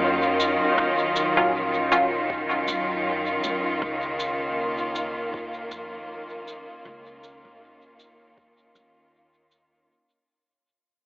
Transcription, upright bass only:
Already playing: F#2
0.78 D#2
1.37 A#1
2.68 F#2
3.44 F#2
3.82 C#2
5.71 F2
6.85 C#2
7.45 G#1
8.75 D#2

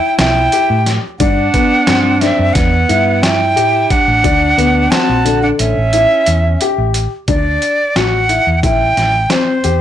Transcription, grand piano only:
Already playing: E4
0.53 G4
1.20 D4
1.54 B3
1.88 C4
2.22 D4
2.89 E4
3.56 G4
4.24 D4
4.58 B3
4.91 C4
5.25 D3
5.94 E4
6.62 G4
7.28 D4
7.96 F#4
8.29 E4
8.63 E4
9.30 C4
9.64 G4

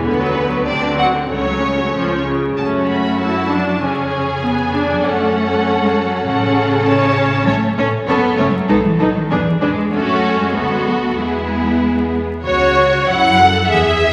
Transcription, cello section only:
0.04 D2
0.66 D2
1.30 C#2
1.94 C#2
2.57 A3
3.50 F#3
3.81 C#3
4.89 F#3
5.04 A3
5.81 G#3
5.96 F#3
6.26 C#3
7.47 A3
7.78 C#4
8.07 B3
8.38 A3
8.54 F#3
8.69 G#3
8.84 E3
9.00 F#3
9.16 D#3
9.30 E3
9.62 G#3
9.92 A3
10.40 G#3
10.55 A3
10.71 G#3
10.86 F#3
11.03 A3
11.17 G#3
12.44 C#3
13.08 F#3
13.70 E3

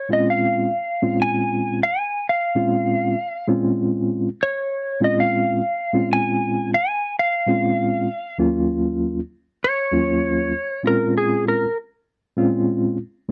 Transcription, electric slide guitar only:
Already playing: C#5
0.13 D#5
0.30 F5
1.22 G#5
1.83 F5
1.98 G#5
2.29 F5
4.43 C#5
5.04 D#5
5.20 F5
6.13 G#5
6.74 F5
6.88 G#5
7.19 F5
9.64 C#5
10.87 A#4
11.18 G#4
11.48 A#4

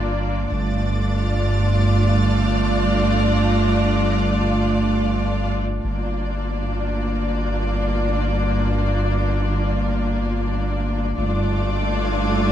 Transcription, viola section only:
Already playing: A#3 D4
0.50 A3 D4
5.84 A#3 D4
11.17 A3 D4

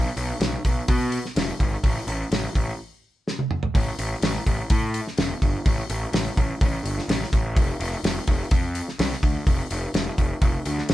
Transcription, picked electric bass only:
0.16 B1
0.40 B1
0.65 B1
0.89 B2
1.36 F1
1.60 G#1
1.83 A1
2.07 A1
2.31 A1
2.55 A1
3.75 A1
3.99 A1
4.22 A1
4.47 A1
4.70 A2
5.18 E1
5.42 G1
5.66 A1
5.90 A1
6.13 A1
6.37 A1
6.61 A1
6.84 G1
7.08 A1
7.32 A1
7.56 F1
7.80 F1
8.03 F1
8.28 F1
8.51 F2
8.99 C2
9.23 D2
9.47 F1
9.71 F1
9.94 F1
10.18 F1
10.41 F1
10.66 D2
10.90 F1

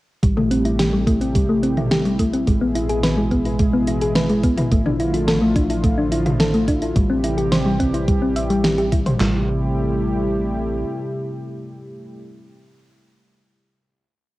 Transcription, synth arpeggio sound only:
0.23 G3
0.37 A3
0.51 C4
0.65 E4
0.79 G4
0.93 G3
1.07 A3
1.21 C4
1.35 G3
1.49 A3
1.63 C4
1.77 E4
1.91 G4
2.05 G3
2.19 A3
2.33 C4
2.47 G#3
2.61 B3
2.75 E4
2.89 G#4
3.03 B4
3.17 G#3
3.31 B3
3.45 E4
3.59 G#3
3.73 B3
3.88 E4
4.02 G#4
4.16 B4
4.30 G#3
4.44 B3
4.58 E4
4.72 A3
4.86 D4
5.00 E4
5.14 F4
5.27 A4
5.42 A3
5.56 D4
5.70 E4
5.84 A3
5.98 D4
6.12 E4
6.26 F4
6.40 A4
6.54 A3
6.68 D4
6.82 E4
6.96 G3
7.10 C4
7.24 E4
7.38 G4
7.52 C5
7.66 G3
7.80 C4
7.94 E4
8.08 G3
8.22 C4
8.36 E5
8.50 G3
8.64 G4
8.78 G4
8.92 E4
9.06 C5
9.20 G3

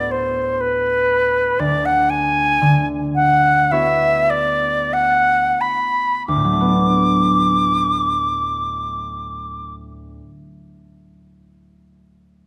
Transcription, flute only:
Already playing: D5
0.11 C5
0.60 B4
1.59 D5
1.85 F#5
2.10 G#5
3.15 F#5
3.71 E5
4.30 D5
4.93 F#5
5.61 B5
6.27 D6

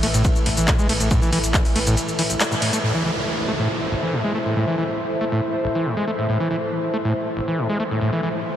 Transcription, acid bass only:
0.03 A3
0.14 A2
0.46 A1
0.57 E3
0.68 A2
0.79 G#3
0.89 A3
1.00 A2
1.11 A2
1.22 E3
1.32 E3
1.76 A3
1.87 A2
2.19 E3
2.30 A1
2.40 G#3
2.52 A2
2.62 A2
2.73 A3
2.84 A2
2.95 E3
3.05 E3
3.48 A3
3.59 A2
3.92 A1
4.03 E3
4.13 A2
4.24 G#3
4.35 A3
4.46 A2
4.56 A2
4.67 E3
4.78 E3
5.21 A3
5.32 A2
5.64 A1
5.75 E3
5.86 A2
5.97 G#3
6.07 A3
6.19 A2
6.29 A2
6.40 E3
6.50 E3
6.94 A3
7.05 A2
7.37 A1
7.48 E3
7.58 A2
7.69 G#3
7.80 A3
7.91 A2
8.01 A2
8.13 E3
8.23 E3

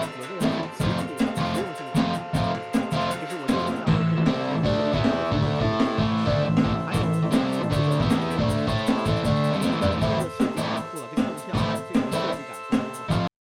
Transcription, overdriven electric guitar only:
0.41 A2 E3 A3 C4 E4
0.80 F2 C3 F3 A3 C4
0.84 F4
1.37 F2 C3 F3 A3 C4 F4
1.95 F2 C3 F3 A3 C4
1.99 F4
2.33 F2 C3 F3 A3 C4 F4
2.92 F2 C3 F3 A3 C4 F4
3.49 F2 C3 F3 A3 C4 F4
3.87 A2 E3
3.96 A2 E3
4.17 A2 E3
4.26 C3 G3 C4
4.54 A2 E3
4.64 D3 A3 D4
4.93 E3 B3 E4
5.32 D3 A3 D4
5.60 A3 E4 A4
5.98 A2 E3 A3
6.25 D3 A3 D4
6.45 A2 E3
6.64 A2 E3
6.74 A2 E3
6.92 A2 E3
7.02 A2 E3
7.23 A2 E3
7.31 C3 G3 C4
7.61 A2 E3
7.71 D3 A3 D4
8.00 E3 B3 E4
8.37 D3 A3 D4
8.67 A3 E4 A4
9.05 A2 E3 A3
9.24 D3 A3 D4
9.51 C3 G3
9.62 F3 C4
9.71 A2 E3
9.81 G3 D4
9.91 A2 E3
10.00 A2 E3 A3 C4 E4
10.57 A2 E3 A3 C4 E4
11.53 A2 E3 A3 C4 E4
12.12 A2 E3 A3 C4 E4
13.08 F2 C3 F3 A3 C4 F4

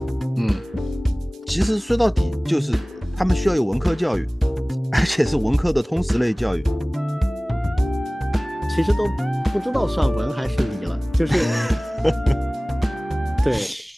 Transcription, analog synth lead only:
6.95 E5
7.51 F5
7.72 F#5
7.79 G5
8.35 A5
8.91 A#5
9.19 G5
9.75 D5
11.43 E5
11.99 F5
12.83 G5
13.39 A5

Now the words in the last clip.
嗯，其实说到底就是他们需要有文科教育，而且是文科的通识类教育。其实都不知道算文还是理了，就是对。